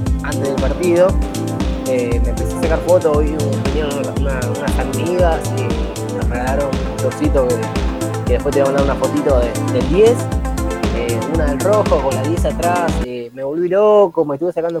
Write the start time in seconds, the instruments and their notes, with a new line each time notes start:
Already playing: analog synth pad C4
0.06 analog synth bass A1, analog synth pad E3 D4, kick, closed hi-hat, cabasa
0.19 closed hi-hat, cabasa
0.32 analog synth bass A2, analog polysynth A3 D4 E4 G4 C5, closed hi-hat, cabasa
0.45 closed hi-hat, cabasa
0.58 analog synth bass A1, kick, snare, closed hi-hat, cabasa
0.71 closed hi-hat
0.83 analog synth bass A2, analog polysynth A3 D4 E4 G4 C5, closed hi-hat, cabasa
0.96 closed hi-hat, cabasa
1.09 analog synth bass A1, kick, closed hi-hat, cabasa
1.22 snare, closed hi-hat, cabasa
1.35 analog synth bass A2, analog polysynth A3 D4 E4 G4 C5, closed hi-hat, cabasa
1.48 closed hi-hat, cabasa
1.60 analog synth bass A1, kick, snare, closed hi-hat, cabasa
1.73 closed hi-hat
1.86 analog synth bass A2, analog polysynth D4 E4 G4 C5, closed hi-hat, cabasa
1.99 closed hi-hat, cabasa
2.11 analog synth bass A1, analog synth pad F3 A3, kick, closed hi-hat, cabasa
2.24 closed hi-hat, cabasa
2.37 analog synth bass A2, analog polysynth A2 C4 F4 A4 C5, kick, closed hi-hat, cabasa
2.50 closed hi-hat, cabasa
2.63 analog synth bass A1, kick, snare, closed hi-hat, cabasa
2.76 closed hi-hat
2.88 analog polysynth A2 C4 F4 A4 C5, analog synth bass A2, closed hi-hat, cabasa
3.01 closed hi-hat, cabasa
3.14 analog synth bass A1, kick, closed hi-hat, cabasa
3.27 closed hi-hat, cabasa
3.40 analog synth bass A2, analog polysynth A2 C4 F4 A4 C5, closed hi-hat, cabasa
3.53 snare, closed hi-hat, cabasa
3.65 analog synth bass A1, kick, snare, closed hi-hat, cabasa
3.78 closed hi-hat
3.91 analog synth bass A2, analog polysynth C4 F4 A4 C5, closed hi-hat, cabasa
4.04 closed hi-hat, cabasa
4.16 analog synth bass A1, analog synth pad G3 B3, kick, closed hi-hat, cabasa
4.29 closed hi-hat, cabasa
4.42 analog synth bass A2, analog polysynth A3 D4 G4 A4 B4, closed hi-hat, cabasa
4.55 closed hi-hat, cabasa
4.68 analog synth bass A1, kick, snare, closed hi-hat, cabasa
4.80 closed hi-hat, cabasa
4.93 analog synth bass A2, analog polysynth A3 D4 G4 A4 B4, closed hi-hat, cabasa
5.06 closed hi-hat, cabasa
5.19 analog synth bass A1, kick, closed hi-hat, cabasa
5.32 snare, closed hi-hat, cabasa
5.45 analog synth bass A2, analog polysynth A3 D4 G4 A4 B4, closed hi-hat, cabasa
5.58 closed hi-hat, cabasa
5.70 analog synth bass A1, kick, snare, closed hi-hat, cabasa
5.83 closed hi-hat
5.96 analog synth bass A2, analog polysynth D4 G4 A4 B4, closed hi-hat, cabasa
6.09 closed hi-hat, cabasa
6.22 analog synth bass A1, analog synth pad E3 A3 C4, synth arpeggio sound A3, kick, closed hi-hat, cabasa
6.35 synth arpeggio sound C4, closed hi-hat, cabasa
6.47 analog synth bass A2, analog polysynth A2 C4 E4 A4 C5, synth arpeggio sound E4, kick, closed hi-hat, cabasa
6.60 synth arpeggio sound A4, closed hi-hat, cabasa
6.73 analog synth bass A1, synth arpeggio sound A3, kick, snare, closed hi-hat, cabasa
6.86 synth arpeggio sound C4, closed hi-hat
6.99 analog synth bass A2, analog polysynth A2 C4 E4 A4 C5, synth arpeggio sound E4, closed hi-hat, cabasa
7.11 synth arpeggio sound A4, closed hi-hat, cabasa
7.24 analog synth bass A1, synth arpeggio sound A3, kick, closed hi-hat, cabasa
7.37 synth arpeggio sound C4, closed hi-hat, cabasa
7.50 analog synth bass A2, analog polysynth A2 C4 E4 A4 C5, synth arpeggio sound E4, closed hi-hat, cabasa
7.63 synth arpeggio sound A4, snare, closed hi-hat, cabasa
7.76 analog synth bass A1, synth arpeggio sound A3, kick, snare, closed hi-hat, cabasa
7.88 synth arpeggio sound C4, closed hi-hat
8.01 analog polysynth A2 C4 E4 A4 C5, analog synth bass A2, synth arpeggio sound E4, closed hi-hat, cabasa
8.14 synth arpeggio sound A4, closed hi-hat, cabasa
8.27 analog synth bass A1, synth arpeggio sound G3, analog synth pad D4, kick, closed hi-hat, cabasa
8.40 synth arpeggio sound C4, closed hi-hat, cabasa
8.52 analog synth bass A2, analog polysynth A3 D4 E4 G4 C5, synth arpeggio sound D4, closed hi-hat, cabasa
8.65 synth arpeggio sound E4, closed hi-hat, cabasa
8.78 analog synth bass A1, synth arpeggio sound G3, kick, snare, closed hi-hat, cabasa
8.91 synth arpeggio sound C4, closed hi-hat
9.04 analog synth bass A2, analog polysynth A3 D4 E4 G4 C5, synth arpeggio sound D4, closed hi-hat, cabasa
9.17 synth arpeggio sound E4, closed hi-hat, cabasa
9.29 analog synth bass A1, synth arpeggio sound G3, kick, closed hi-hat, cabasa
9.42 synth arpeggio sound C4, snare, closed hi-hat, cabasa
9.55 analog synth bass A2, analog polysynth A3 D4 E4 G4 C5, synth arpeggio sound D4, closed hi-hat, cabasa
9.68 synth arpeggio sound E4, closed hi-hat, cabasa
9.81 analog synth bass A1, synth arpeggio sound G3, kick, snare, closed hi-hat, cabasa
9.93 synth arpeggio sound C4, closed hi-hat
10.06 analog synth bass A2, synth arpeggio sound D4, analog polysynth D4 E4 G4 C5, closed hi-hat, cabasa
10.19 synth arpeggio sound E4, closed hi-hat, cabasa
10.32 analog synth bass A1, analog synth pad F3 A3, synth arpeggio sound A3, kick, closed hi-hat, cabasa
10.45 synth arpeggio sound C4, closed hi-hat, cabasa
10.58 analog synth bass A2, analog polysynth A2 C4 F4 A4 C5, synth arpeggio sound F4, kick, closed hi-hat, cabasa
10.70 synth arpeggio sound A4, closed hi-hat, cabasa
10.83 analog synth bass A1, synth arpeggio sound A3, kick, snare, closed hi-hat, cabasa
10.96 synth arpeggio sound C4, closed hi-hat
11.09 analog synth bass A2, analog polysynth A2 C4 F4 A4 C5, synth arpeggio sound F4, closed hi-hat, cabasa
11.22 synth arpeggio sound A4, closed hi-hat, cabasa
11.35 analog synth bass A1, synth arpeggio sound A3, kick, closed hi-hat, cabasa
11.47 synth arpeggio sound C4, closed hi-hat, cabasa
11.60 analog synth bass A2, analog polysynth A2 C4 F4 A4 C5, synth arpeggio sound F4, closed hi-hat, cabasa
11.73 synth arpeggio sound A4, snare, closed hi-hat, cabasa
11.86 analog synth bass A1, synth arpeggio sound A3, kick, snare, closed hi-hat, cabasa
11.99 synth arpeggio sound C4, closed hi-hat
12.12 analog synth bass A2, analog polysynth C4 F4 A4 C5, synth arpeggio sound F4, closed hi-hat, cabasa
12.24 synth arpeggio sound A4, closed hi-hat, cabasa
12.37 analog synth bass A1, synth arpeggio sound G3, analog synth pad G3 B3, kick, closed hi-hat, cabasa
12.50 synth arpeggio sound A3, closed hi-hat, cabasa
12.63 analog synth bass A2, analog polysynth A3 D4 G4 A4 B4, synth arpeggio sound B3, closed hi-hat, cabasa
12.76 synth arpeggio sound D4, closed hi-hat, cabasa
12.88 analog synth bass A1, synth arpeggio sound G3, kick, snare, closed hi-hat, cabasa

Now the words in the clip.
antes del partido. Eh, me empecé a sacar fotos, hoy vinieron una- una- unas amigas y nos regalaron un shortcito que, que después te voy a mandar una fotito de- del 10. eh, una del rojo con la 10 atrás, eh, me volví loco, me estuve sacando